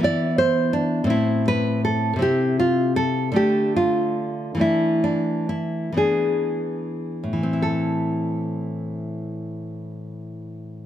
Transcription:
0.00 1.04 E3 medium
0.00 1.06 B3 soft
0.00 1.06 E4 medium
0.04 0.38 D5 medium
0.38 0.73 C5 loud
0.73 1.09 D4 medium
1.04 2.16 A2 medium
1.04 2.17 C4 medium
1.10 1.46 E4 medium
1.48 1.84 B4 loud
1.85 2.21 A4 medium
2.16 3.31 C3 medium
2.16 3.33 C4 medium
2.20 3.33 E4 soft
2.20 2.59 G4 medium
2.60 2.96 F4 medium
2.96 3.35 A4 medium
3.32 4.54 D3 medium
3.32 4.55 A3 medium
3.32 4.56 D4 soft
3.36 3.75 G4 medium
3.76 4.56 F4 medium
4.55 5.91 E3 soft
4.55 5.93 A3 soft
4.59 5.03 D4 soft
4.59 5.02 E4 medium
5.04 5.48 D4 medium
5.49 5.96 E4 medium
5.92 7.32 E3 medium
5.92 7.43 B3 soft
5.97 7.53 D4 soft
5.97 7.58 G#4 medium
7.24 10.86 A2 soft
7.33 10.86 E3 soft
7.43 10.86 C4 soft
7.53 10.86 E4 soft
7.62 10.86 A4 medium

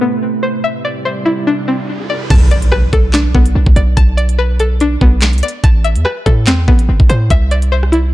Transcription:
0.00 0.62 A2 medium
0.00 0.62 C3 medium
0.00 0.62 A3 medium
0.00 0.64 B3 medium
0.00 0.64 C4 medium
0.00 0.64 A4 medium
0.00 0.62 B4 medium
0.00 0.63 B4 medium
0.00 0.43 E5 medium
0.00 0.22 A5 loud
0.43 0.64 C5 medium
0.64 2.29 C3 medium
0.64 2.29 G3 medium
0.64 2.29 E4 medium
0.64 2.29 D5 medium
0.64 1.89 E5 loud
0.64 riser medium
0.85 2.09 D5 medium
1.05 2.30 C5 medium
1.25 2.30 E4 medium
1.47 2.30 D4 medium
1.68 2.30 C4 medium
2.10 2.30 D5 medium
2.30 2.90 B1 loud
2.30 3.55 A5 loud
2.30 kick loud
2.30 closed hi-hat medium
2.30 crash loud
2.30 impact medium
2.51 3.75 D5 medium
2.51 closed hi-hat medium
2.62 closed hi-hat medium
2.72 3.97 B4 medium
2.72 cross-stick loud
2.93 3.33 B1 loud
2.93 4.18 A4 medium
2.93 kick loud
2.93 closed hi-hat medium
3.13 4.39 D4 loud
3.13 snare loud
3.13 clap medium
3.13 closed hi-hat medium
3.35 3.55 B1 loud
3.35 4.60 B3 medium
3.35 kick loud
3.46 closed hi-hat medium
3.55 3.66 B1 loud
3.66 3.76 B1 loud
3.66 kick medium
3.76 3.96 B1 loud
3.76 4.16 D5 medium
3.76 closed hi-hat medium
3.97 4.97 B1 loud
3.97 5.22 A5 loud
3.97 kick loud
3.97 closed hi-hat medium
4.17 5.42 D5 medium
4.17 closed hi-hat medium
4.29 closed hi-hat medium
4.39 5.64 B4 medium
4.60 5.64 A4 medium
4.60 closed hi-hat medium
4.80 5.64 D4 loud
4.80 closed hi-hat medium
5.01 5.35 B1 loud
5.01 5.64 B3 medium
5.01 kick loud
5.22 snare loud
5.22 clap medium
5.33 5.42 C2 loud
5.33 closed hi-hat soft
5.38 closed hi-hat medium
5.43 5.64 D5 medium
5.43 closed hi-hat medium
5.48 closed hi-hat medium
5.64 5.97 A1 loud
5.64 6.89 A5 loud
5.64 kick loud
5.64 closed hi-hat medium
5.84 7.09 E5 medium
5.84 closed hi-hat medium
5.96 6.05 E2 loud
5.96 closed hi-hat medium
6.05 7.30 B4 loud
6.05 cross-stick loud
6.26 6.49 A2 loud
6.26 7.30 A4 medium
6.26 kick loud
6.26 closed hi-hat medium
6.47 6.67 E2 loud
6.47 7.30 C4 medium
6.47 snare loud
6.47 clap medium
6.47 closed hi-hat medium
6.68 6.88 A1 loud
6.68 7.30 B3 medium
6.68 kick medium
6.79 closed hi-hat medium
6.89 6.99 G1 loud
7.00 7.09 A1 loud
7.00 kick medium
7.09 7.30 A2 loud
7.09 7.30 C5 medium
7.09 closed hi-hat medium
7.30 8.14 C2 loud
7.30 8.14 E5 loud
7.30 kick loud
7.30 closed hi-hat medium
7.51 8.14 D5 medium
7.51 closed hi-hat medium
7.62 closed hi-hat medium
7.72 8.14 C5 medium
7.83 cross-stick medium
7.92 8.14 E4 medium
7.92 closed hi-hat medium

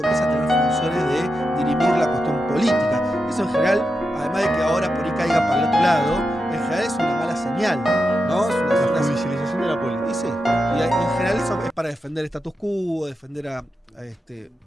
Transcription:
0.04 2.66 D#2 medium
0.04 0.51 D#5 medium
0.28 0.65 A#3 soft
0.50 0.88 C4 soft
0.50 1.82 F#5 medium
0.74 1.10 A#3 soft
0.95 1.31 F#4 soft
1.18 1.53 A#3 soft
1.40 1.74 C4 soft
1.61 1.96 A#3 soft
1.80 2.17 F#4 soft
1.80 2.66 D#5 soft
1.80 2.69 F5 medium
1.86 2.67 A#5 soft
1.86 2.69 C6 soft
1.92 2.70 F#6 soft
2.04 2.39 A#3 soft
2.26 2.61 C4 soft
2.48 2.70 A#3 soft
2.67 4.41 G#2 medium
2.67 3.56 D#5 medium
2.92 3.27 B3 soft
3.13 3.49 F4 soft
3.36 3.71 B3 soft
3.54 3.92 D#4 soft
3.54 4.43 C#5 medium
3.79 4.14 B3 soft
4.01 4.36 F4 soft
4.23 4.45 B3 soft
4.43 5.30 D#2 medium
4.43 5.31 D#5 medium
4.67 5.02 A#3 soft
4.88 5.23 C4 soft
5.10 5.32 A#3 soft
5.30 7.85 G#2 medium
5.30 5.53 F5 medium
5.52 5.88 A#3 soft
5.52 5.74 F#5 medium
5.73 6.10 C4 soft
5.73 7.03 G#5 medium
5.96 6.31 A#3 soft
6.18 6.52 F4 soft
6.40 6.74 A#3 soft
6.60 6.95 C4 soft
6.81 7.16 A#3 soft
6.99 7.37 F4 soft
6.99 7.87 F5 medium
7.24 7.59 A#3 soft
7.46 7.80 C4 soft
7.66 7.88 A#3 soft
7.86 10.43 F#2 medium
7.86 8.51 D#5 medium
8.09 8.44 A#3 soft
8.31 8.65 C#4 soft
8.50 8.86 A#3 soft
8.50 8.72 B4 medium
8.71 9.07 F4 soft
8.71 9.57 C#5 medium
8.94 9.29 A#3 soft
9.15 9.50 C#4 soft
9.36 9.71 A#3 soft
9.59 9.93 F4 soft
9.80 10.16 A#3 soft
10.02 10.38 C#4 soft
10.25 10.48 A#3 soft
10.45 11.70 A#1 medium
10.45 10.93 F5 medium
10.71 11.07 C4 soft
10.91 11.29 C#4 soft
10.91 11.70 A#5 medium
11.16 11.51 C4 soft
11.38 11.70 F4 medium
11.60 11.70 C4 soft

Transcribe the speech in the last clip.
empieza a tener funciones de dirimir la cuestión política. Y eso en general, además de que ahora por ahí caiga para el otro lado, en general es una mala señal, ¿no? Es una, La una- judicialización de la política. y sí. Y, y en general eso es para defender el status quo, defender a, a este,